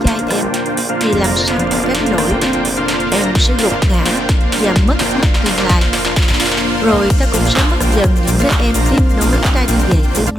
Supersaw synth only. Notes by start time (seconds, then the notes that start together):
Already playing: A#3 D4 F4 C5 F5
0.30 A#3 D4 F4 C5 G5
0.65 A#3 D4 F4 C5 G5
0.89 A#3 D4 F4 C5 F5
1.24 A#3 D4 F4 C5 A#5
1.48 A#3 D4 F4 C5 F5
1.83 A#3 D4 F4 C5 F5
2.18 A#3 D4 F4 C5 G5
2.53 A#3 D4 F4 C5 G5
2.77 A#3 D4 F4 C5 F5
3.12 A#3 D4 F4 C5 A#5
3.35 A#3 D4 F4 C5 F5
3.70 A#3 D4 F4 C5 F5
4.05 A#3 D4 F4 C5 G5
4.29 A#3 D4 F4 C5 F5
4.64 A#3 D4 F4 C5 F5
4.99 A#3 D4 F4 C5 G5
5.23 A#3 D4 F4 C5 F5
5.58 A#3 D4 F4 C5 F5
5.69 A#3 D4 F4 C5 F5
6.05 A#3 D4 F4 C5 F5
6.16 A#3 D4 F4 C5 F5
6.40 A#3 D4 F4 C5 F5
6.63 A#3 D4 F4 C5 F5
6.87 A#3 D4 F4 C5 F5
7.10 A#3 D4 F4 C5 F5
7.45 A#3 D4 F4 C5 F5
7.80 A#3 D4 F4 C5 G5
8.16 A#3 D4 F4 C5 G5
8.39 A#3 D4 F4 C5 F5
8.74 A#3 D4 F4 C5 A#5
8.98 A#3 D4 F4 C5 F5
9.33 A#3 D4 F4 C5 F5
9.68 A#3 D4 F4 C5 G5
10.03 A#3 D4 F4 C5 G5
10.27 A#3 D4 F4 C5 F5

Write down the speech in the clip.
vai em, thì làm sao em gánh nổi? Em sẽ gục ngã và mất hết tương lai rồi ta cũng sẽ mất dần những đứa em tiếp nối ta đi về tương